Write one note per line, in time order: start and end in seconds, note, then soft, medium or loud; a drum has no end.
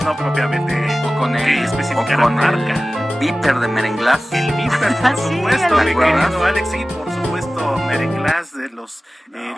0.00 0.12 G2 loud
0.00 0.12 A#3 medium
0.00 0.12 A#4 medium
0.00 0.19 G5 loud
0.00 0.12 A#5 medium
0.00 cowbell medium
0.00 high conga loud
0.00 low timbale medium
0.00 low agogo loud
0.00 maracas medium
0.18 0.66 D3 loud
0.18 0.46 D4 medium
0.18 0.46 D5 medium
0.18 0.38 E5 loud
0.18 0.47 D6 medium
0.18 cowbell medium
0.18 low agogo medium
0.18 maracas soft
0.35 0.53 F5 loud
0.35 cowbell loud
0.35 high conga soft
0.35 maracas medium
0.51 0.80 F3 medium
0.51 0.80 F4 medium
0.51 0.70 A4 medium
0.51 0.81 F5 loud
0.51 high conga soft
0.51 low agogo loud
0.51 maracas soft
0.69 1.50 D3 loud
0.69 0.87 D5 loud
0.69 cowbell medium
0.69 high conga medium
0.69 low timbale medium
0.69 maracas medium
0.87 1.15 A3 medium
0.87 1.15 A4 medium
0.87 1.07 F5 loud
0.87 1.15 A5 medium
0.87 high conga soft
0.87 low agogo medium
0.87 maracas soft
1.03 1.22 E5 loud
1.03 cowbell loud
1.03 high conga soft
1.03 low agogo loud
1.03 maracas medium
1.21 1.50 C4 medium
1.21 1.50 C5 medium
1.21 1.42 F5 loud
1.21 1.50 C6 medium
1.21 high conga soft
1.21 low agogo medium
1.21 maracas soft
1.38 1.57 G5 loud
1.38 cowbell medium
1.38 high conga medium
1.38 low timbale medium
1.38 low agogo medium
1.38 maracas medium
1.56 2.04 A2 loud
1.56 1.84 F3 loud
1.56 1.84 F4 loud
1.56 1.77 E5 loud
1.56 1.84 F5 medium
1.56 high conga soft
1.56 maracas soft
1.72 1.93 F5 loud
1.72 cowbell medium
1.72 high conga soft
1.72 low conga loud
1.72 low agogo loud
1.72 maracas medium
1.90 2.04 C4 medium
1.90 2.04 C5 medium
1.90 2.11 E5 loud
1.90 2.04 C6 medium
1.90 high conga soft
1.90 maracas soft
2.07 2.88 D3 loud
2.07 2.35 F4 medium
2.07 2.27 D5 loud
2.07 2.36 F5 medium
2.07 2.36 F6 medium
2.07 cowbell medium
2.07 high conga soft
2.07 low timbale medium
2.07 low agogo loud
2.07 maracas medium
2.24 2.46 C#5 loud
2.24 high conga medium
2.24 low agogo loud
2.24 maracas soft
2.41 2.56 F3 medium
2.41 2.56 F4 medium
2.41 2.79 C5 loud
2.41 2.56 F5 medium
2.41 cowbell loud
2.41 high conga soft
2.41 maracas medium
2.59 2.88 A3 medium
2.59 2.88 A4 medium
2.59 2.88 A5 medium
2.59 high conga soft
2.59 maracas soft
2.75 2.94 G5 loud
2.75 cowbell medium
2.75 high conga medium
2.75 low timbale medium
2.75 low agogo loud
2.75 maracas medium
2.93 3.42 A2 medium
2.93 3.22 C4 medium
2.93 3.22 C5 medium
2.93 3.14 E5 loud
2.93 3.22 C6 medium
2.93 cowbell medium
2.93 low agogo medium
2.93 maracas soft
3.10 3.26 F5 loud
3.10 cowbell loud
3.10 high conga soft
3.10 maracas medium
3.24 3.56 F3 medium
3.24 3.56 F4 medium
3.24 3.37 D5 loud
3.24 high conga soft
3.24 low agogo loud
3.24 maracas soft
3.29 3.57 F5 medium
3.35 3.48 A4 medium
3.44 3.99 A#2 medium
3.44 3.65 F4 medium
3.44 cowbell medium
3.44 high conga medium
3.44 low timbale loud
3.44 maracas medium
3.62 3.91 A3 medium
3.62 3.82 G4 loud
3.62 3.91 A4 medium
3.62 3.91 A5 medium
3.62 high conga soft
3.62 low agogo medium
3.62 maracas soft
3.79 3.97 A4 medium
3.79 cowbell loud
3.79 high conga soft
3.79 low agogo loud
3.79 maracas medium
3.97 4.25 A#3 medium
3.97 4.26 A#4 medium
3.97 4.08 D5 loud
3.97 4.26 A#5 medium
3.97 high conga soft
3.97 low agogo medium
3.97 maracas soft
4.13 cowbell medium
4.13 high conga medium
4.13 low timbale medium
4.13 low agogo medium
4.13 maracas medium
4.31 4.79 D3 loud
4.31 4.60 F3 medium
4.31 4.60 F4 loud
4.31 4.60 F5 loud
4.31 4.51 G5 loud
4.31 high conga soft
4.31 maracas soft
4.48 4.69 F5 loud
4.48 cowbell loud
4.48 high conga soft
4.48 low conga medium
4.48 low agogo loud
4.48 maracas medium
4.66 4.80 A#3 medium
4.66 4.80 A#4 medium
4.66 4.85 D5 loud
4.66 4.81 A#5 medium
4.66 high conga soft
4.66 low conga medium
4.66 maracas soft
4.83 5.63 A2 loud
4.83 5.11 F4 medium
4.83 5.02 E5 loud
4.83 5.12 F5 medium
4.83 5.12 F6 medium
4.83 cowbell medium
4.83 high conga soft
4.83 low timbale medium
4.83 low agogo medium
4.83 maracas medium
5.00 5.20 C5 loud
5.00 high conga medium
5.00 low agogo loud
5.00 maracas soft
5.17 5.32 E3 loud
5.17 5.32 E4 loud
5.17 5.35 C#5 loud
5.17 5.32 E5 medium
5.17 cowbell loud
5.17 high conga soft
5.17 maracas medium
5.35 5.63 G3 medium
5.35 5.52 E4 medium
5.35 5.63 G4 medium
5.35 5.63 G5 medium
5.35 high conga soft
5.35 maracas soft
5.52 5.71 G4 loud
5.52 cowbell medium
5.52 high conga loud
5.52 low timbale medium
5.52 low agogo loud
5.52 maracas medium
5.69 6.17 E2 loud
5.69 5.98 A3 medium
5.69 5.98 A4 medium
5.69 5.89 A#4 loud
5.69 5.98 A5 medium
5.69 cowbell medium
5.69 low agogo medium
5.69 maracas soft
5.86 6.06 A4 loud
5.86 cowbell medium
5.86 high conga soft
5.86 maracas medium
6.03 6.32 E3 medium
6.03 6.32 E4 medium
6.03 6.23 A#4 loud
6.03 6.32 E5 medium
6.03 high conga soft
6.03 low agogo loud
6.03 maracas soft
6.21 7.01 D2 medium
6.21 6.39 C#5 loud
6.21 cowbell medium
6.21 high conga medium
6.21 low timbale medium
6.21 maracas medium
6.38 6.66 A3 medium
6.38 6.67 A4 medium
6.38 6.58 D5 loud
6.38 6.67 A5 medium
6.38 high conga soft
6.38 low agogo medium
6.38 maracas soft
6.55 6.76 C5 medium
6.55 cowbell loud
6.55 high conga soft
6.55 low agogo loud
6.55 maracas medium
6.73 7.01 C4 medium
6.73 6.93 A#4 medium
6.73 7.01 C5 medium
6.73 7.01 C6 medium
6.73 high conga soft
6.73 low agogo medium
6.73 maracas soft
6.89 7.08 A4 medium
6.89 cowbell medium
6.89 high conga medium
6.89 low timbale medium
6.89 low agogo medium
6.89 maracas medium
7.06 7.55 A2 medium
7.06 7.35 F3 medium
7.06 7.35 F4 medium
7.06 7.40 F4 loud
7.06 7.35 F5 loud
7.06 high conga soft
7.06 maracas soft
7.24 cowbell loud
7.24 high conga soft
7.24 low conga medium
7.24 low agogo loud
7.24 maracas medium
7.42 7.56 C4 medium
7.42 7.56 C5 medium
7.42 7.56 C6 medium
7.42 high conga soft
7.42 low conga medium
7.42 maracas soft
7.58 8.32 A2 loud
7.58 7.87 F4 medium
7.58 7.87 F5 medium
7.58 7.88 F6 medium
7.58 cowbell medium
7.58 high conga soft
7.58 low timbale loud
7.58 low agogo medium
7.58 maracas medium
7.76 7.97 F5 loud
7.76 high conga medium
7.76 low agogo loud
7.76 maracas soft
7.93 8.07 E3 loud
7.93 8.08 E4 loud
7.93 8.31 D5 loud
7.93 8.08 E5 medium
7.93 cowbell loud
7.93 high conga soft
7.93 maracas medium
8.10 8.32 G3 medium
8.10 8.32 G4 medium
8.10 8.32 G5 medium
8.10 high conga soft
8.10 maracas soft
8.28 cowbell medium
8.28 high conga loud
8.28 high timbale medium
8.28 low agogo loud
8.28 maracas medium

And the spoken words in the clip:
no propiamente O con que el, o especificara con marca. el Viper de Merenglás. El Viper, por Sí, supuesto, mi querido Alex, sí, por supuesto, Merenglás de los eh,